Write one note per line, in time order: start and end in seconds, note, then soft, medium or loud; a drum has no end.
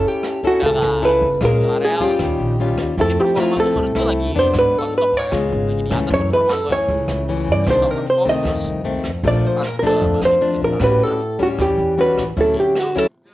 0.00 0.40 C#4 medium
0.00 0.40 E4 soft
0.00 0.40 A4 medium
0.04 0.46 G4 medium
0.04 closed hi-hat soft
0.23 cross-stick soft
0.23 closed hi-hat soft
0.43 0.99 C#4 soft
0.43 0.99 E4 medium
0.43 0.99 A4 medium
0.43 kick soft
0.43 closed hi-hat soft
0.47 0.65 F#4 medium
0.62 0.81 C#2 medium
0.62 1.39 C#3 soft
0.62 1.05 A4 medium
0.62 kick soft
0.62 closed hi-hat soft
0.82 1.23 C#2 medium
0.82 cross-stick soft
0.82 closed hi-hat soft
1.02 1.27 C#4 soft
1.02 1.27 E4 medium
1.02 1.27 A4 medium
1.02 1.44 B4 medium
1.02 closed hi-hat soft
1.21 1.39 G1 medium
1.21 kick soft
1.21 closed hi-hat soft
1.41 1.59 A#1 medium
1.41 2.17 A#2 soft
1.41 1.97 G#3 medium
1.41 1.97 C#4 soft
1.41 1.97 F4 medium
1.41 kick medium
1.41 cross-stick medium
1.41 closed hi-hat soft
1.45 1.83 A#4 medium
1.61 closed hi-hat soft
1.81 closed hi-hat soft
1.85 2.04 G#4 medium
2.00 2.55 G3 medium
2.00 2.56 C#4 medium
2.00 2.56 F4 medium
2.00 kick soft
2.00 closed hi-hat soft
2.04 2.80 G4 medium
2.19 2.37 D#2 medium
2.19 2.96 D#3 soft
2.19 kick medium
2.19 cross-stick medium
2.19 closed hi-hat soft
2.39 2.78 A#1 medium
2.39 closed hi-hat soft
2.58 2.95 G3 medium
2.58 2.95 C#4 soft
2.58 2.95 F4 medium
2.58 closed hi-hat soft
2.78 2.96 D#2 medium
2.78 kick soft
2.78 cross-stick medium
2.78 closed hi-hat soft
2.97 3.16 F2 loud
2.97 3.74 F3 soft
2.97 3.34 A3 soft
2.97 3.34 C4 soft
2.97 3.34 E4 medium
2.97 3.18 A4 medium
2.97 kick soft
2.97 closed hi-hat soft
3.17 3.40 G4 medium
3.17 closed hi-hat soft
3.36 3.53 A3 medium
3.36 3.53 C4 medium
3.36 3.53 E4 medium
3.36 3.58 F4 medium
3.36 cross-stick medium
3.36 closed hi-hat soft
3.56 3.92 A3 soft
3.56 3.92 C4 medium
3.56 3.93 E4 medium
3.56 4.38 A4 medium
3.56 kick soft
3.56 closed hi-hat soft
3.76 3.94 C2 medium
3.76 4.52 C3 soft
3.76 kick medium
3.76 closed hi-hat soft
3.95 4.34 C2 medium
3.95 4.31 A3 medium
3.95 4.31 C4 soft
3.95 4.32 E4 medium
3.95 cross-stick soft
3.95 closed hi-hat soft
4.15 closed hi-hat soft
4.34 4.52 F2 medium
4.34 5.10 F#3 medium
4.34 5.10 B3 medium
4.34 5.10 D4 medium
4.34 kick soft
4.34 closed hi-hat soft
4.39 4.57 C5 medium
4.54 4.72 G#2 medium
4.54 5.30 G#2 medium
4.54 kick soft
4.54 cross-stick medium
4.54 closed hi-hat soft
4.59 4.78 B4 medium
4.73 closed hi-hat soft
4.78 4.96 A4 medium
4.93 closed hi-hat soft
4.98 5.17 B4 medium
5.12 kick soft
5.12 closed hi-hat soft
5.17 5.93 C#5 medium
5.32 5.50 C#2 medium
5.32 6.08 C#3 soft
5.32 5.88 G#3 soft
5.32 5.88 B3 soft
5.32 5.88 F4 medium
5.32 kick medium
5.32 cross-stick medium
5.32 closed hi-hat soft
5.51 5.92 G#1 medium
5.51 closed hi-hat soft
5.71 closed hi-hat soft
5.91 6.09 C#2 medium
5.91 6.46 E3 medium
5.91 6.46 A3 soft
5.91 6.47 C#4 medium
5.91 kick soft
5.91 cross-stick medium
5.91 closed hi-hat soft
6.10 6.29 F#2 loud
6.10 6.87 F#2 soft
6.10 6.32 C#5 medium
6.10 kick soft
6.10 closed hi-hat soft
6.30 6.52 B4 medium
6.30 closed hi-hat soft
6.49 6.71 A4 medium
6.49 cross-stick medium
6.49 closed hi-hat soft
6.69 7.25 E3 medium
6.69 7.25 A3 medium
6.69 7.25 C#4 medium
6.69 7.51 C#5 medium
6.69 kick soft
6.69 closed hi-hat soft
6.88 7.07 C#2 medium
6.88 7.65 C#3 soft
6.88 kick medium
6.88 closed hi-hat soft
7.08 7.49 C#2 medium
7.08 cross-stick medium
7.28 7.64 E3 medium
7.28 7.65 A3 soft
7.28 7.65 C#4 medium
7.28 closed hi-hat soft
7.47 7.65 G2 medium
7.47 kick soft
7.47 closed hi-hat soft
7.52 7.68 D5 medium
7.66 7.85 C2 loud
7.66 8.43 C3 medium
7.66 8.06 D#3 medium
7.66 8.06 A#3 soft
7.66 8.06 D4 medium
7.66 7.91 C5 medium
7.66 kick soft
7.66 cross-stick medium
7.66 closed hi-hat soft
7.86 closed hi-hat soft
7.91 8.09 A#4 medium
8.06 8.28 C5 medium
8.06 closed hi-hat soft
8.25 8.81 D#3 soft
8.25 8.81 A3 soft
8.25 8.81 C4 medium
8.25 kick soft
8.25 closed hi-hat soft
8.29 9.02 D#5 medium
8.45 9.21 F2 soft
8.45 8.63 F2 medium
8.45 kick soft
8.45 cross-stick medium
8.45 closed hi-hat soft
8.64 9.04 C2 medium
8.64 closed hi-hat soft
8.84 9.10 D#3 medium
8.84 9.10 A3 soft
8.84 9.10 C4 medium
8.84 closed hi-hat soft
9.04 9.22 F2 medium
9.04 kick soft
9.04 cross-stick soft
9.04 closed hi-hat soft
9.23 9.42 A#1 medium
9.23 10.00 A#2 soft
9.23 9.63 F3 medium
9.23 9.63 A3 soft
9.23 9.63 D4 medium
9.23 kick soft
9.23 closed hi-hat soft
9.28 9.46 D5 medium
9.44 9.67 C5 medium
9.44 closed hi-hat soft
9.63 9.77 A#4 medium
9.63 cross-stick medium
9.63 closed hi-hat soft
9.79 10.38 F3 soft
9.79 10.38 A3 medium
9.79 10.38 D4 medium
9.79 9.84 A#4 soft
9.79 kick soft
9.79 closed hi-hat soft
9.87 10.25 A4 medium
10.02 10.78 F2 medium
10.02 10.20 F2 medium
10.02 kick medium
10.02 closed hi-hat soft
10.22 10.61 F2 medium
10.22 10.64 C5 medium
10.22 cross-stick medium
10.22 closed hi-hat soft
10.41 10.77 F3 medium
10.41 10.77 A3 medium
10.41 10.77 D4 medium
10.41 closed hi-hat soft
10.61 10.79 A#1 medium
10.61 10.83 A#4 medium
10.61 kick soft
10.61 closed hi-hat soft
10.80 10.98 A1 medium
10.80 11.57 A2 soft
10.80 11.19 G3 soft
10.80 11.19 C#4 medium
10.80 11.20 F#4 medium
10.80 11.03 B4 medium
10.80 kick soft
10.80 cross-stick soft
10.80 closed hi-hat soft
11.00 11.42 A4 medium
11.00 closed hi-hat soft
11.19 closed hi-hat soft
11.39 11.95 G3 medium
11.39 11.94 C#4 medium
11.39 11.48 F#4 medium
11.39 kick soft
11.39 closed hi-hat soft
11.59 11.77 E2 medium
11.59 12.35 E3 soft
11.59 12.00 G4 medium
11.59 kick medium
11.59 cross-stick medium
11.59 closed hi-hat soft
11.78 12.17 E2 medium
11.78 closed hi-hat soft
11.98 12.23 G3 medium
11.98 12.23 C#4 medium
11.98 12.23 F#4 medium
11.98 12.26 B4 medium
11.98 closed hi-hat soft
12.17 12.35 A1 medium
12.17 kick soft
12.17 cross-stick soft
12.17 closed hi-hat soft
12.37 12.55 D2 medium
12.37 13.08 D3 medium
12.37 12.76 F#3 medium
12.37 12.76 C#4 medium
12.37 12.76 E4 soft
12.37 12.59 A4 medium
12.37 kick medium
12.37 closed hi-hat soft
12.56 12.79 G4 medium
12.56 closed hi-hat soft
12.75 cross-stick medium
12.75 closed hi-hat soft
12.79 12.98 F#4 medium
12.95 13.08 F#3 medium
12.95 13.08 C#4 medium
12.95 13.08 E4 medium
12.95 13.08 A4 medium
12.95 kick soft
12.95 closed hi-hat soft